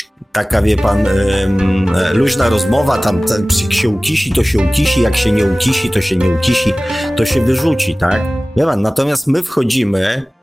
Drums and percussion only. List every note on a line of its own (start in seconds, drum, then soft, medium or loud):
0.51 darbuka dum medium
1.33 darbuka tek medium
1.61 darbuka dum medium
1.87 darbuka tek medium
2.42 darbuka dum medium
3.23 darbuka tek medium
3.50 darbuka dum medium
3.78 darbuka tek medium
4.32 darbuka dum medium
5.14 darbuka tek medium
5.41 darbuka dum medium
5.68 darbuka tek medium
6.21 darbuka dum medium
6.36 darbuka ka soft
7.04 darbuka tek medium
7.31 darbuka dum medium
7.58 darbuka tek medium
7.72 darbuka ka soft
7.85 darbuka ka soft
8.13 darbuka dum medium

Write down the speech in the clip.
taka, wie pan, luźna rozmowa, tam jak się ukisi, to się ukisi, jak się nie ukisi, to się nie ukisi, to się wyrzuci, tak? Wie pan, natomiast my wchodzimy